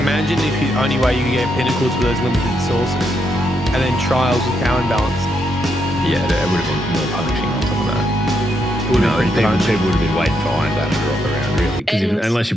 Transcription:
Already playing: G#2 D#3 G#3 B3 D#4 F#4 G#4 B4 G#5
0.03 G#1 D#3 D#5
0.36 G#1 G#2 D#3 G#3 B3, snare, open hi-hat
0.70 G#1 F#4
0.88 snare
1.02 F#1 F#2 C#3 E3 F#3 A#3 C#4 E4 A#4 F#5, kick, open hi-hat
1.36 A#3 A#5, snare
1.69 F#2 C#3 E3 F#3, snare, open hi-hat
2.00 F#2 C#3 F#3 A#3 C#4, kick
2.34 F#1 F#2 C#3 F#3 A#3 G#5, kick, open hi-hat
2.68 F#1 E3 F#5
3.00 F#1 F#2 C#3 F#3 A#3 F#5, snare, open hi-hat
3.34 F#1 F#4 A#5
3.66 F#1 F#2 C#3 E3 F#3 A#3 C#4 G#5, kick, open hi-hat
4.00 A#3 G#5
4.31 F#2 C#3 E3 F#3 A#5, snare, open hi-hat
4.66 F#2 C#3 F#3 A#3 C#4, kick
4.98 F#1 F#2 C#3 F#3 A#3, kick, open hi-hat
5.32 F#1 E3 A#5
5.64 F#1 F#2 C#3 F#3 A#3, snare, open hi-hat
5.97 F#1 F#4
6.14 snare
6.29 G#1 G#2 D#3 G#3 B3 D#4 F#4 B4 B5, kick, crash
6.61 B3 C#6, snare
6.95 G#2 D#3 G#3, snare, open hi-hat
7.28 G#2 D#3 G#3 B3 D#4, kick
7.61 G#1 G#2 D#3 G#3 B3 B5, kick, open hi-hat
7.95 G#1 D#3 G#5
8.27 G#1 G#2 D#3 G#3 B3, snare, open hi-hat
8.62 G#1 F#4
8.78 snare
8.93 G#1 G#2 D#3 G#3 B3 D#4 G#5 B5, kick, open hi-hat
9.27 B3 C#6
9.60 G#2 D#3 G#3, snare, open hi-hat
9.93 G#2 D#3 G#3 B3 D#4, kick
10.25 G#1 G#2 D#3 G#3 B3 B5, kick, open hi-hat
10.59 G#1 D#3 D#5
10.91 G#1 G#2 D#3 G#3 B3, snare, open hi-hat
11.25 G#1 F#4
11.41 snare
11.57 F#1 F#2 C#3 E3 F#3 A#3 C#4 E4 A#4 F#5, kick, open hi-hat

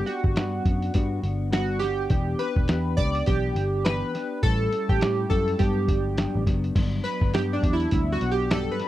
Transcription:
0.06 B3 D4 F#4, closed hi-hat
0.24 G1, kick
0.35 G2 G3 B3 D4 F#4, snare, closed hi-hat
0.65 F#2 B3 D4 F#4, kick, closed hi-hat
0.82 closed hi-hat
0.94 G2 G3 B3 D4 F#4, kick, closed hi-hat
1.22 G1 B3 D4 F#4, closed hi-hat
1.51 G3 B3 D4 F#4, snare, closed hi-hat
1.79 D4 F#4 G4, snare, closed hi-hat
1.84 B3
2.10 E1 E3 B3 D4 G4, kick, closed hi-hat
2.39 B3 D4 G4 B4, closed hi-hat
2.56 E1, kick
2.68 E2 E3 B3 D4 G4, snare, closed hi-hat
2.97 C#2 B3 D4 G4 D5, kick, closed hi-hat
3.15 closed hi-hat
3.26 B1 E3 B3 D4 G4, kick, closed hi-hat
3.55 G1 B3 D4 G4, closed hi-hat
3.85 E3 B3 D4 G4 B4, snare, closed hi-hat
4.13 B3 D4 G4, snare, closed hi-hat
4.42 A1 A2 G3 C#4 E4 A4, kick, closed hi-hat
4.72 G3 C#4 E4, closed hi-hat
4.89 A1 G4, kick
5.01 A2 G3 C#4 E4, snare, closed hi-hat
5.29 F#2 G3 C#4 E4 A4, kick, closed hi-hat
5.48 closed hi-hat
5.57 G2 F#3 B3 D4 G4, kick, closed hi-hat
5.88 G1 F#3 B3 D4, kick, closed hi-hat
6.17 G2 F#3 B3 D4, snare, closed hi-hat
6.35 A1
6.46 F#1 F#3 B3 D4, kick, snare, closed hi-hat
6.64 closed hi-hat
6.75 G1 G2 F#3 B3 D4, kick, closed hi-hat, crash
7.04 B3 D4 B4, closed hi-hat
7.08 F#3
7.21 G1, kick
7.33 G2 F#3 B3 D4 G4, snare, closed hi-hat
7.53 D4
7.62 E2 F#3 B3 D4, kick, closed hi-hat
7.73 E4
7.80 closed hi-hat
7.91 D2 G2 F#3 B3 D4, kick, closed hi-hat
8.12 F#4
8.20 B1 F#3 B3 D4, closed hi-hat
8.31 G4
8.51 G2 F#3 B3 D4 A4, snare, closed hi-hat
8.71 B4
8.79 F#3 B3 D4, snare, closed hi-hat

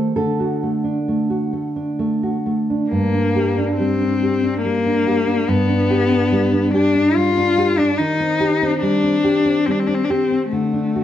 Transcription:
Already playing: D#3 A4 C5
0.16 D3 A4
0.40 F#4
0.63 A3
0.84 D4
1.08 A3
1.30 F#4
1.53 A3
1.76 D4
1.99 A3
2.23 F#4
2.46 A3
2.70 D4
2.90 G2 A#3
3.14 D4
3.36 G4
3.58 D4
3.77 G3 C4
4.01 D4
4.23 G4
4.43 D4
4.62 G3 A#3
4.86 D4
5.07 G4
5.26 D4
5.48 G2 B3
5.69 D4
5.90 G4
6.11 D4
6.32 G3
6.52 D4
6.74 D4 G4
6.95 D4
7.15 G3 F4
7.37 D4
7.58 G4
7.79 D4
7.98 D#3 D#4
8.20 C4
8.40 G4
8.62 C4
8.81 G3 D4
9.03 C4
9.24 G4
9.45 C4
9.66 G3 C4
9.71 D4
9.80 C4
9.87 C4 D4
9.94 C4
10.04 D4
10.10 C4 G4
10.31 C4
10.50 D3 A3
10.73 D4
10.96 F#4

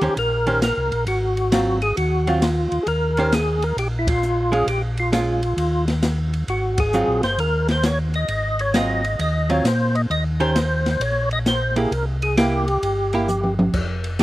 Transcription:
Already playing: G4
0.01 D#2 D#3 C#4 G4 C5, ride
0.17 A#1 A#4, ride
0.47 D#3 C#4 G4 C5, ride
0.62 A#4, snare, hi-hat pedal, ride
0.77 C2
0.92 A#1, ride
1.07 G#1 F#4, ride
1.37 ride
1.52 F#3 C4 F4, snare, hi-hat pedal, ride
1.82 G#4, ride
1.97 D#2 F#4, ride
2.27 F#3 C4 F4, ride
2.42 F4, snare, hi-hat pedal, ride
2.71 D#2, ride
2.83 D#2 G#4, ride
2.88 A#4
3.17 D#3 C#4 G4 C5, ride
3.32 G#4, snare, hi-hat pedal, ride
3.62 A#4, ride
3.77 A#1 G4, ride
3.99 E4
4.07 F4, kick, ride
4.23 hi-hat pedal
4.52 G#3 C#4 F4 G#4, ride
4.66 A#1 G4, ride
4.97 F4, ride
5.12 G#3 C#4 F4, snare, hi-hat pedal, ride
5.43 ride
5.57 D#2, ride
5.88 snare, ride
6.03 snare, hi-hat pedal, ride
6.33 ride
6.47 G#1 F#4, ride
6.78 G#4, kick, ride
6.93 F#3 C4 F4, hi-hat pedal
7.08 A#1
7.23 G1 C5, snare, ride
7.38 D#2 A#4, ride
7.68 C5, snare, ride
7.83 C#5, snare, hi-hat pedal, ride
8.14 D#5, ride
8.28 G#1, ride
8.59 C#5, ride
8.74 F#3 C4 F4 D#5, snare, hi-hat pedal, ride
9.04 ride
9.19 D#2 D#5, ride
9.50 F#3 C4 F4 C#5, ride
9.64 A#2 C5, snare, hi-hat pedal, ride
9.95 D#5, ride
10.10 D#2 D#5, ride
10.40 D#3 C#4 G4 C5, ride
10.56 snare, hi-hat pedal, ride
10.86 snare, ride
11.00 A#1 C#5, ride
11.31 D#5, ride
11.46 C5, snare, hi-hat pedal, ride
11.76 A#3 E4 G4 G#4, ride
11.91 C2 A#4, ride
12.22 G#4, ride
12.37 A#3 E4 G4, snare, hi-hat pedal, ride
12.68 ride
12.83 G1, ride
13.13 A#3 E4 G4, ride
13.28 hi-hat pedal, mid tom
13.44 mid tom
13.59 mid tom
13.73 F1, kick, crash
14.04 ride
14.19 snare, hi-hat pedal, ride

